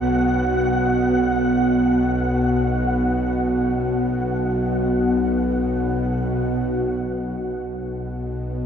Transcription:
Already playing: B1 B2 B3 F#4 C#5 F#5
7.01 B1 B2 B3
7.88 F#4 C#5

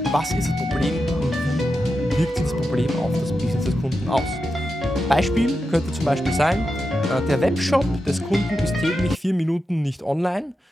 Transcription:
Already playing: D#4
0.04 C2 G#5, snare, hi-hat pedal, ride
0.19 F#5, muted fretless electric bass stroke, snare
0.29 E1 E3 A3 D4 F#4, kick, hi-hat pedal, ride, muted conga
0.45 F#5
0.57 hi-hat pedal, ride, muted conga
0.69 D2 D4 D5, kick
0.81 E3 A3 D4 G4 B4, snare, hi-hat pedal, ride, high conga
0.96 D2
1.08 E4, kick, hi-hat pedal, ride, high conga
1.21 E2, snare, ride
1.32 D5, hi-hat pedal, ride, muted conga
1.46 B3, snare
1.59 E1 B4, hi-hat pedal, ride
1.74 ride
1.85 C#2, hi-hat pedal, ride, muted conga, high conga
1.99 D4
2.10 G1 B4, kick, snare, hi-hat pedal, ride
2.26 muted fretless electric bass stroke, snare
2.36 D2 E3 A3 D4 F#4, kick, hi-hat pedal, ride, muted conga
2.63 hi-hat pedal, ride, muted conga
2.77 A1 D4
2.88 E3 A3 D4 F#4, snare, hi-hat pedal, ride, high conga
3.03 E1
3.14 E4, hi-hat pedal, ride, high conga
3.29 G1
3.39 hi-hat pedal, ride, muted conga
3.54 B3
3.65 B1, kick, hi-hat pedal, ride, high conga
3.92 G1, hi-hat pedal, ride, muted conga, high conga
4.06 D#4, high conga
4.16 D#2 D#3 G#3 C#4 F#4 F#5, kick, snare, hi-hat pedal, ride, low conga
4.32 F5, muted fretless electric bass stroke, low conga
4.43 D#2 F#4, hi-hat pedal, ride, muted conga
4.55 F5
4.69 hi-hat pedal, ride
4.82 C#2 D#4 C#5, kick, snare
4.95 D#3 G#3 C#4 F4 A#4, snare, hi-hat pedal, ride, high conga
5.10 C#2
5.22 F4, kick, hi-hat pedal, ride, high conga
5.36 D#3, ride
5.48 hi-hat pedal, ride, muted conga
5.63 C#4
5.74 D#2, hi-hat pedal, ride
5.88 ride
5.99 C3, hi-hat pedal, ride, muted conga, high conga
6.13 F4
6.25 F#2 F#5, kick, snare, hi-hat pedal, ride
6.40 F5, muted fretless electric bass stroke
6.50 C#2 D#3 G#3 C#4 D#4 F#4, kick, hi-hat pedal, ride, muted conga
6.68 F5
6.77 snare, hi-hat pedal, ride, muted conga
6.91 G#2 D#4 C#5
7.02 D#3 G#3 C#4 F#4 A#4, muted fretless electric bass stroke, snare, hi-hat pedal, ride, high conga
7.18 D#2
7.29 F4, hi-hat pedal, ride, high conga
7.43 F#2
7.56 hi-hat pedal, ride, muted conga
7.68 C#4
7.81 A#1, kick, hi-hat pedal, ride, high conga
8.06 F#2, hi-hat pedal, ride, muted conga, high conga
8.21 F4
8.32 A#1 F5, snare, hi-hat pedal, ride
8.47 D#5, muted fretless electric bass stroke
8.58 A#1 D#3 G#3 C#4 F4 G#4, kick, hi-hat pedal, ride, muted conga
8.75 D#5
8.84 C5, snare, hi-hat pedal, ride, muted conga
8.99 G#1 D#4, kick, snare
9.10 D#3 G#3 C#4 F4, snare, hi-hat pedal, ride, high conga

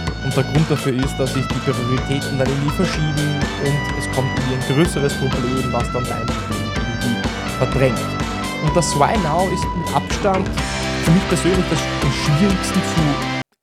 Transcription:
Already playing: F#5
0.07 A1, kick
0.31 closed hi-hat
0.41 F#5
0.55 A1, kick, snare
0.76 E5, closed hi-hat
0.99 A1 F#5, kick
1.26 closed hi-hat
1.34 E5
1.50 A1, kick, snare
1.71 D5, closed hi-hat
1.97 A1 F#5, kick
2.21 closed hi-hat
2.45 A1, kick, snare
2.69 E5, kick
2.83 snare
2.92 G1 G2 D3 G3 B3 D4 G4 G5, kick
3.16 G2, closed hi-hat
3.41 G2 A5, kick, snare
3.63 B1 B5, closed hi-hat
3.89 G1, kick
4.13 B5, closed hi-hat
4.37 G1 A5, kick, snare
4.61 closed hi-hat
4.84 D2 G5, kick
5.09 closed hi-hat
5.32 D2 E5, kick, snare
5.57 closed hi-hat
5.80 G1, kick
6.04 closed hi-hat
6.28 G1, kick, snare
6.51 D5, closed hi-hat
6.75 G1 G2 D3 G3 B3 D4 G4 G5, kick
6.99 G2, closed hi-hat
7.24 G2 F#5, kick, snare
7.46 B1 E5, closed hi-hat
7.72 G1, kick
7.96 closed hi-hat
8.07 E5
8.20 G1, kick, snare
8.42 C5, closed hi-hat
8.66 D2 B4, kick
8.92 closed hi-hat
9.14 D2, kick, snare
9.39 closed hi-hat
9.62 G1, kick
9.84 F#2, closed hi-hat
10.10 E2, kick, snare
10.21 mid tom
10.33 D2, mid tom
10.46 kick
10.57 C2 C3 G3 C4 E4 G4, kick, crash
10.81 C3 G3 C4 E4 G4, ride
11.04 C2 C3 G3 C4 E4 G4, kick, snare, ride
11.28 C3 G3 C4 E4 G4 E5, ride
11.52 C2 C3 G3 C4 E4 G4 E5, kick, ride
11.76 C3 G3 C4 E4 G4 D5, ride
12.00 C2 C3 G3 C4 E4 G4 C5, kick, snare, ride
12.24 C3 G3 C4 E4 G4 E5, ride
12.48 G2 C3 G3 C4 E4 G4, kick, ride
12.73 C3 G3 C4 E4 G4 D5, ride
12.96 C3 G3 C4 E4 G4 D5, kick, snare, ride
13.21 C3 G3 C4 E4 G4 C5, ride

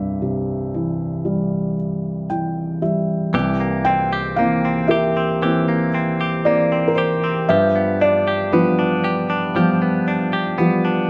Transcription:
Already playing: C2 G2 G4 E5
0.22 C3
0.74 E3
1.25 G3
2.30 E3 G5
2.82 G3 E5
3.34 C2 E3 G4
3.60 A#3
3.85 C4 G5
4.13 G4
4.36 E3 A#3 C4 F5
4.65 C4
4.88 G4 A#4 E5
5.17 C4
5.42 E3 A#3 C4 G4
5.68 A#3
5.94 C4
6.21 G4
6.45 E3 A#3 C4 D5
6.72 C4
6.88 A#4
6.95 G4 C5
7.24 C4
7.49 G2 F3 G4 B4 E5
7.75 B3
8.01 D4 D5
8.28 G4
8.52 F3 G3 B3 D4 F4 B4
8.79 D4
9.04 G4
9.30 D4
9.56 F3 G3 B3 G4
9.82 B3
10.08 D4
10.33 G4
10.58 F3 G3 B3
10.85 D4

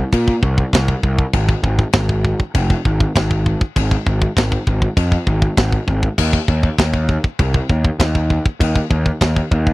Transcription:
0.13 A#2, kick, china
0.28 kick
0.42 C2, kick
0.58 kick
0.73 C2, kick, snare, china
0.88 kick
1.03 C2, kick
1.19 kick
1.33 G#1, kick, china
1.49 kick
1.63 G#1, kick
1.79 kick
1.93 G#1, kick, snare, china
2.09 kick
2.25 kick
2.40 kick
2.55 F1, kick, china
2.70 kick
2.85 G#1, kick
3.00 kick
3.15 G#1, kick, snare, china
3.31 kick
3.46 kick
3.61 kick
3.76 G#1, kick, china
3.91 kick
4.06 G#1, kick
4.22 kick
4.37 G#1, kick, snare, china
4.52 kick
4.67 G#1, kick
4.82 kick
4.97 F2, kick, china
5.12 kick
5.27 G#1, kick
5.42 kick
5.57 G#1, kick, snare, china
5.72 kick
5.88 G#1, kick
6.03 kick
6.18 D#2, kick, china, crash
6.33 kick
6.48 D#2, kick
6.63 kick
6.78 D#2, kick, snare, china
6.94 kick
7.09 kick
7.24 kick
7.39 C2, kick, china
7.54 kick
7.70 D#2, kick
7.85 kick
7.99 D#2, kick, snare, china
8.15 kick
8.30 kick
8.46 kick
8.60 D#2, kick, china
8.75 kick
8.90 D#2, kick
9.06 kick
9.21 D#2, kick, snare, china
9.36 kick
9.51 D#2, kick
9.67 kick

